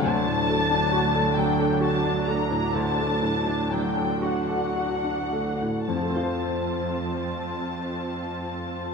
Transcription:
X:1
M:6/8
L:1/16
Q:3/8=39
K:Dphr
V:1 name="Violin section"
a6 g2 a2 b2 | a4 g2 ^f6 | a12 |]
V:2 name="Viola section"
[^F,D]12- | [^F,D]6 [D^F]6 | [CF]12 |]
V:3 name="Grand piano"
D,, A,, A, D ^F A ^F, A F D A, A,, | D,, A, A,, D ^F, A ^F A F D A, A,, | [F,,F,A,CFc]12 |]
V:4 name="Harp"
z12 | z12 | [F,A,CFc]12 |]
V:5 name="Harp" clef=bass
[D,^F,A,D]12- | [D,^F,A,D]12- | [D,^F,A,D]12 |]
V:6 name="Cello section" clef=bass
D,,12- | D,,12 | F,,12 |]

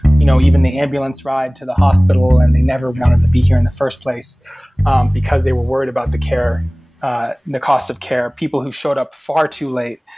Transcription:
X:1
M:4/4
L:1/16
Q:"Swing 16ths" 1/4=80
K:Em
V:1 name="Fingered electric bass" clef=bass
D,,2 E,, z6 F,, F,,2 D,,2 z2 | E,,,2 F,,, z6 G,,, G,,,2 E,,,2 z2 | D,,2 E,, z6 F,, F,,2 D,,2 z2 |]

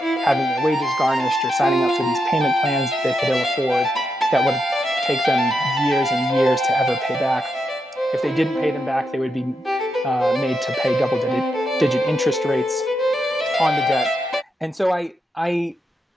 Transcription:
X:1
M:3/4
L:1/16
Q:1/4=113
K:F
V:1 name="Violin"
E f g2 a b c'2 b a2 g | F2 f b a2 g2 f2 e2 | [K:C] d e f2 g a b2 a g f2 | d e f2 g a b2 a g f2 |
c a g2 f e d2 f e d2 | c2 E2 C4 z4 | G A B2 c d e2 d c2 B | C2 A d c2 B2 A4 |
B c d2 e f g2 f e2 d |]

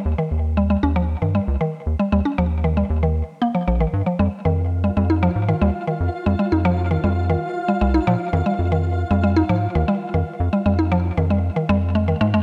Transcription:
X:1
M:4/4
L:1/16
Q:1/4=116
K:Fm
V:1 name="Synth texture"
z16 | z16 | [Ff]16- | [Ff]16- |
[Ff]16- | [Ff]16 |]
V:2 name="Synth arpeggio sound" clef=bass
z E, z2 G, G, D F, z E, G, z E, z2 G, | G, D F, z E, G, z E, z2 B, F, F, E, z F, | G, z E, z2 G, G, E F, z E, G, z E, z2 | G, G, E F, z E, G, z E, z2 G, G, E F, z |
E, G, z E, z2 G, G, E F, z E, G, z E, z | z G, G, E F, z E, G, z E, G, z A, E, A, A, |]
V:3 name="Analog synth bass" clef=bass
E,, z E,,4 E,,3 G,, z D,, z2 E,, z | E,, z E,,4 E,,3 z3 B,,, z G,, z | F,, z F,,4 F,,3 A,, z E,, z2 F,, z | F,, z F,,4 F,,3 z3 C,, z B,, z |
F,, z F,,4 F,,3 A,, z E,, z2 F,, z | F,, z F,,4 F,,3 z F,,4 A,, F,, |]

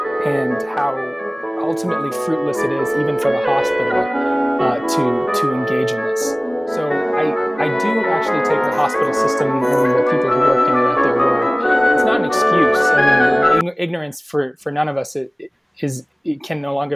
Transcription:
X:1
M:6/8
L:1/16
Q:3/8=89
K:A
V:1 name="Flute"
z4 e z4 z e z | z4 e z4 z e z | z4 e z4 z f z | z4 e z4 z e z |
z4 e z4 z e2 | [K:F#m] f2 g2 a2 b4 a2 | _a2 ^a2 _c'2 ^c'4 =a2 | b2 c'2 d'2 e'4 d'2 |
c'2 ^d'2 e'2 f'4 z2 | [K:Dlyd] d'4 f'2 g'2 f'2 e'2 |]
V:2 name="Oboe"
z4 c z e2 d2 c2 | z4 c z4 z d z | z4 c z4 z B z | z4 e z4 z d z |
z4 c z4 z E2 | [K:F#m] F2 G2 A2 B4 A2 | _A2 ^A2 _c2 ^c4 =A2 | B2 c2 d2 e4 d2 |
c2 ^d2 e2 f4 z2 | [K:Dlyd] d4 f2 g2 f2 e2 |]
V:3 name="Clarinet"
A6 z6 | E4 G2 F4 E2 | A4 c2 B4 B,2 | C4 F2 E2 F2 G2 |
A8- A2 z2 | [K:F#m] C F C F C F C F C F C F | =F _A F A F A ^F =A F A F A | F B F B F B F B F B F B |
E C E C E C F D F D F D | [K:Dlyd] F A F A F A F A F A F A |]
V:4 name="French horn"
z4 A, z4 z G, z | z4 A, z4 z G, z | z4 A, z4 z F, z | z4 A, z4 z G, z |
z4 A, z C2 B,2 A,2 | [K:F#m] F, A, F, A, F, A, F, A, F, A, F, A, | _A, _C A, C A, C =A, ^C A, C A, C | B, D B, D B, D B, D B, D B, D |
C ^A, C A, C A, D B, D B, D B, | [K:Dlyd] F, A, F, A, F, A, F, A, F, A, F, A, |]
V:5 name="Bassoon" clef=bass
E,,6 E,,6 | A,,6 B,,6 | C,,6 D,,6 | E,,6 E,,6 |
A,,6 E,,6 | [K:F#m] F,,6 F,,6 | _A,,6 =A,,6 | B,,6 B,,6 |
C,,6 D,,6 | [K:Dlyd] D,,6 D,,6 |]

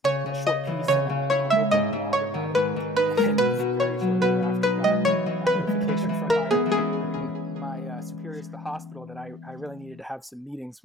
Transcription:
X:1
M:4/4
L:1/8
Q:1/4=144
K:C#m
V:1 name="Synth pluck"
c2 d2 c2 c e | d2 c2 B2 B ^A | B2 c2 B2 B d | c2 B4 ^A G |
G6 z2 | z8 |]
V:2 name="Harp" clef=bass
C, C,2 E, C, C, E G, | G,, G,,2 D, G,, G,, D G, | B,, B,,2 F, B,, B,, D G, | E, E,2 G, E, E, e B, |
[E,G,CE]8- | [E,G,CE]8 |]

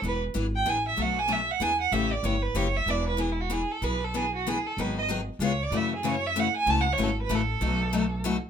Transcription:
X:1
M:3/4
L:1/8
Q:"Swing" 1/4=190
K:Emix
V:1 name="Violin"
B z2 =g ^g e | f g e f g f | e d c B c e | d B (3G E F G A |
B A G F G A | B ^d z2 c =d | e G c e f g | (3a f c A B A2- |
A4 z2 |]
V:2 name="Steel-string acoustic guitar"
[E,B,DG] z [E,B,DG] z [E,B,DG] z | [B,,F,A,DF] z [B,,F,A,DF] z [E,B,DG] z | [C,E,A,C=G] z [C,E,A,CG] z [C,E,A,CG] z | [E,B,DG] z [E,B,DG] z [E,B,DG] z |
[E,B,DG] z [E,B,DG] z [E,B,DG] z | [^D,F,B,^DG] z [D,F,B,DG] z [C,G,B,^EG] z | [C,E,A,CF] z [C,E,A,CF] z [C,E,A,CF] z | [C,E,A,CF] z [C,E,A,CF] z [C,E,A,CF] z |
[B,,F,A,^DF] z [B,,F,A,DF] z [B,,F,A,DF] z |]
V:3 name="Upright bass" clef=bass
E,,,2 G,,,2 A,,,2 | B,,,4 E,,2 | A,,,2 =G,,,2 F,,,2 | E,,,6 |
B,,,6 | G,,,4 C,,2 | F,,6 | C,,2 G,,,2 A,,,2 |
B,,,6 |]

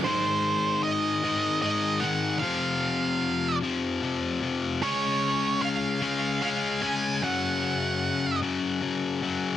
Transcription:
X:1
M:6/8
L:1/8
Q:3/8=50
K:G#m
V:1 name="Lead electric guitar"
^B2 d2 d f | =f3 z3 | c2 ^e2 e g | f3 z3 |]
V:2 name="Overdriven electric guitar" clef=bass
[G,,D,G,]3 [G,,D,G,] [G,,D,G,] [G,,D,G,] | [=F,,=C,=F,]3 [F,,C,F,] [F,,C,F,] [F,,C,F,] | [C,G,C]3 [C,G,C] [C,G,C] [C,G,C] | [F,,C,F,]3 [F,,C,F,] [F,,C,F,] [F,,C,F,] |]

